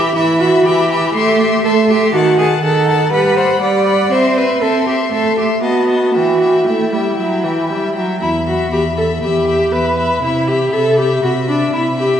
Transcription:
Already playing: G4 E5 B5
0.15 E3 E4 E5 B5
0.40 F#4 E5 B5
0.65 E3 G4 E5 B5
0.91 E5 B5
1.15 A3 G4 E5 C6
1.40 E5 C6
1.65 A3 A4 E5 C6
1.89 G4 E5 C6
2.14 D#3 F#4 F#5 A5
2.38 G#4 F#5 A5
2.63 D#3 A4 F#5 A5
2.88 F#5 A5
3.12 G3 B4 F#5 B5
3.37 C5 F#5 B5
3.62 G3 D5 F#5 B5
3.87 F#5 B5
4.11 C4 C5 E5 C6
4.37 B4 E5 C6
4.62 C4 A4 E5 C6
4.87 G4 E5 C6
5.12 A3 A4 E5 C6
5.38 G4 E5 C6
5.62 B3 F#4 D#5 A5
5.88 D#5 A5
6.15 E3 F#4 E5 G5
6.41 E5 G5
6.67 A3 E4 E5 G5
6.93 G3 E5 G5
7.18 F#3 E5 G5
7.44 E3 E5 G5
7.70 G3 E5 G5
7.95 F#3 E5 G5
8.21 E2 E4 E5 B5
8.46 F#4 E5 B5
8.72 E2 G4 E5 B5
8.97 A4 E5 B5
9.22 E2 G4 E5 B5
9.48 E5 B5
9.72 E2 B4 E5 B5
9.98 E5 B5
10.22 C3 E4 E5 B5
10.48 G4 E5 B5
10.73 C3 A4 E5 B5
10.97 G4 E5 B5
11.23 C3 F#4 E5 B5
11.48 D4 E5 B5
11.73 C3 E4 E5 B5
11.98 G4 E5 B5

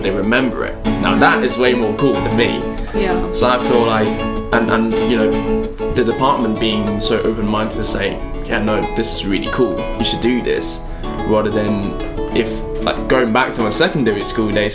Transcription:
Already playing: A2 C#4 E4 G#4
0.01 E3 A3 C#4 E4
0.06 A2 E3 A3 C#4 E4
0.22 A4, muted nylon-string guitar stroke
0.38 A3 C#4 E4
0.54 E3 A3 C#4 E4
0.85 A2 C#3 E3 A3 C#4 A4
0.89 F#4
1.12 G#4
1.17 E3 A3 C#4 A4
1.33 E3 A3 C#4 A4
1.43 B4
1.49 C#5, muted nylon-string guitar stroke
1.65 E3 A3 C#4 A4
1.73 B4
1.82 E3 A3 C#4 A4
1.98 C#5
2.13 A2 C#3 E3 A3 C#4 A4 B4
2.31 A4
2.38 B4
2.44 E3 A3 C#4 A4
2.61 E3 A3 C#4 A4
2.78 muted nylon-string guitar stroke
2.94 E3 A3 C#4 A4
3.09 E3 A3 C#4 A4
3.41 F#4, muted nylon-string guitar stroke
3.59 C#3 E3 A3 C#4 A4
3.64 C#3 E3 A3 C#4 G#4 A4
3.68 C#3 E3 A3 C#4 A4
3.72 A2 C#3 E3 A3 C#4 A4
3.96 A4
4.03 A2 C#3 E3 A3 C#4 B4
4.07 A4
4.19 A3 C#4 A4 C#5
4.23 E3
4.36 muted nylon-string guitar stroke
4.52 E3 A3 C#4 A4 B4
4.68 A4, muted nylon-string guitar stroke
4.91 C#3 E3 A3 C#4 A4
4.96 C#3 E3 A3 C#4 A4
5.00 A2 C#3 E3 A3 C#4 A4
5.32 A2 C#3 E3 A3 C#4 A4
5.48 E3 A3 C#4 A4
5.63 muted nylon-string guitar stroke
5.79 E3 A3 C#4 A4
5.95 D3 F#4, muted nylon-string guitar stroke
6.11 F#3 A3 D4 E4 G#4
6.18 F#3 A3 D4 E4
6.22 F#3 A3 D4 E4
6.27 D3 F#3 A3 D4 E4
6.41 A3 D4 E4 F#4
6.55 E4 F#4
6.60 D3 F#3 A3 D4 E4
6.72 F#4
6.87 A4
6.91 muted nylon-string guitar stroke
7.04 F#4
7.24 D3 E4, muted nylon-string guitar stroke
7.40 F#3 A3 D4 E4
7.47 F#3 A3 D4 E4
7.51 F#3 A3 D4 E4
7.55 D3 F#3 A3 D4 E4
7.72 A3 D4 E4 F#4
7.86 D3 F#3 A3 D4 E4
8.18 C#3, muted nylon-string guitar stroke
8.34 D3
8.50 E2 B2 E3 G#3 B3 E4 B4
8.66 E3 G#3 B3 E4 G#4
8.82 E3 G#3 B3 E4 G#4
8.99 A4
9.14 B4, muted nylon-string guitar stroke
9.30 E3 G#3 B3 E4
9.46 C#5
9.61 E3 G#3 B3 E4
9.77 E2 B2 E3 G#3 B3 E4 B4
9.93 E3 G#3 B3 E4
10.00 G#4
10.08 E3 G#3 B3 E4
10.24 G#4
10.40 muted nylon-string guitar stroke
10.56 E3 G#3 B3 E4
10.88 E3 G#3 B3 E4
11.03 D3 F#3 A3 D4 E4 F#4
11.19 A3 D4 E4 G#4
11.36 muted nylon-string guitar stroke
11.51 A3 D4 E4 F#4
11.67 D3 F#3 A3 D4 E4
11.83 A3 D4 E4 F#4
11.99 G#4, muted nylon-string guitar stroke
12.15 A3 D4 E4 A4
12.31 D3 F#3 A3 D4 E4
12.47 A3 D4 E4
12.62 muted nylon-string guitar stroke
12.78 A3 D4 E4 F#4
12.95 D3 F#3 A3 D4 E4
13.10 A3 D4 E4
13.26 C#3, muted nylon-string guitar stroke
13.42 D3 A3 D4 E4
13.57 E2 B2 E3 G#3 B3 E4 F#4
13.73 E3 G#3 B3 E4 G#4
13.88 E3 G#3 B3 E4
14.06 F#4
14.12 G#4
14.20 F#4, muted nylon-string guitar stroke
14.36 E3 G#3 B3 E4
14.52 E4

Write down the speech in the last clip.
they remember it? Now Yeah. that is way more cool to me. Yeah. So I feel like, and and you know, the department being so open minded to say, yeah, no, this is really cool. You should do this, rather than if like going back to my secondary school days